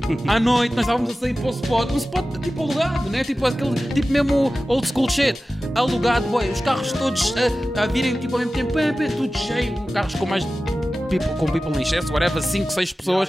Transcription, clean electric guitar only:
X:1
M:4/4
L:1/16
Q:"Swing 16ths" 1/4=113
K:Bbm
V:1 name="Clean electric guitar"
A2 E2 z2 F2 z4 z C2 z | A2 E2 z2 F2 z4 z C2 z | A2 E2 z2 F2 z4 z C2 z | A2 E2 z2 F2 z4 z C2 z |
A2 E2 z2 F2 z4 z C2 z | A2 E2 z2 F2 z4 z C2 z |]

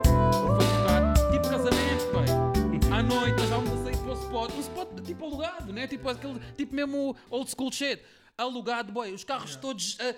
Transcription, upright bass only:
X:1
M:5/4
L:1/16
Q:1/4=108
K:Ador
V:1 name="Upright bass" clef=bass
E,,,2 z A,,,3 D,,2 z E,,3 E,,2 z E,,,3 D,,2 | A,,,2 z A,,,3 G,,,3 C,,3 E,,2 z F,,2 z E,, z | A,,,2 z D,,3 F,,,2 z A,,3 A,,2 z A,,,3 F,,,2 |]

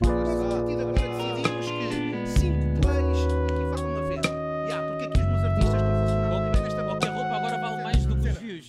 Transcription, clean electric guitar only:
X:1
M:6/8
L:1/16
Q:3/8=43
K:D#phr
V:1 name="Clean electric guitar"
z4 [^EG] A [EG] [=DE] [B,D] [G,B,]3 | z12 | z12 |]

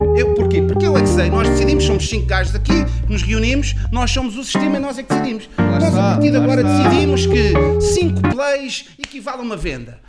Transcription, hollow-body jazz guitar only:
X:1
M:4/4
L:1/8
Q:"Swing" 1/4=173
K:Bb
V:1 name="Hollow-body jazz guitar"
z4 z [E,G,B,D]3 | [E,B,D]3 z4 [G,CD] | z8 | z2 [G,CE] z2 [D,A,C^F] z2 |
[K:Fmix] [F,B,D]3 z4 [F,CE_A] | z3 [=E,D_A^c] z3 [_E,G,DF] |]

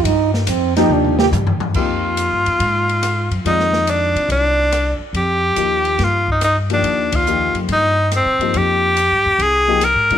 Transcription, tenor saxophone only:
X:1
M:4/4
L:1/8
Q:"Swing" 1/4=141
K:Fdor
V:1 name="Tenor saxophone"
z8 | F8 | E2 D2 D3 z | G4 F E E D- |
D F2 z E2 C2 | G4 A2 B2 |]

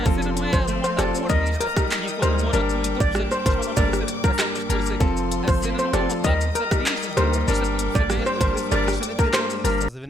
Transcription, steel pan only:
X:1
M:4/4
L:1/16
Q:1/4=97
K:Gm
V:1 name="Steel pan"
z3 c z c d z e z B z3 c z | z3 d z c c z d z2 B z4 | z3 c z c d z e z B z3 c z | z3 d z c c z d z2 B c z B z |]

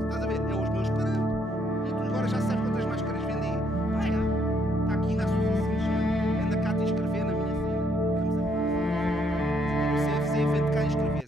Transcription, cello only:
X:1
M:4/4
L:1/16
Q:1/4=65
K:Dm
V:1 name="Cello" clef=bass
z6 F,2 G,4 F,3 z | A,4 z2 G,2 A,6 z2 | z4 F,4 D,4 D,3 z |]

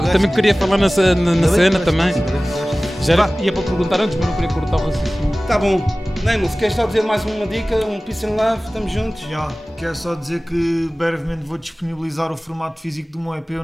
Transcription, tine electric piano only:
X:1
M:4/4
L:1/8
Q:"Swing 16ths" 1/4=108
K:Bm
V:1 name="Tine electric piano"
[A,B,DFB]2 z3 [A,B,DFB] z [A,B,DFA] | [A,B,DFB]3 z2 [A,B,DFB] z [A,B,DFd] | [G,DFB] [G,DFd] z [G,DFB]3 z2 | [G,DFB] [G,DFB] z [G,DFB]3 z [A,DFB]- |
[A,DFB] [A,DFB] z [A,CDFB]3 z2 | [A,DFB] [A,DFB] z [A,DFB]3 z2 |]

